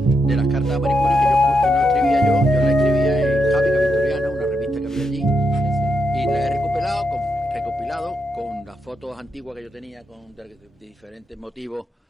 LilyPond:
<<
  \new Staff \with { instrumentName = "Flute" } { \time 3/4 \key fis \dorian \tempo 4 = 60 r4 gis''4 fis''8 eis''8 | dis''4 cis''4. r8 | eis''2.~ | eis''2. | }
  \new Staff \with { instrumentName = "Grand piano" } { \time 3/4 \key fis \dorian << { r2. | r2. | r4 <eis' gis' cis''>2~ | <eis' gis' cis''>2. | } \\ { cis,16 cis'16 eis'16 b'16 cis''16 eis''16 cis''16 eis''16 cis''16 b'16 cis'16 gis,16 | cis,16 cis'16 fis'16 a'16 cis''16 a'16 fis'16 a'16 cis''16 a'16 cis'16 cis16 | <cis, gis,>2.~ | <cis, gis,>2. | } >> }
>>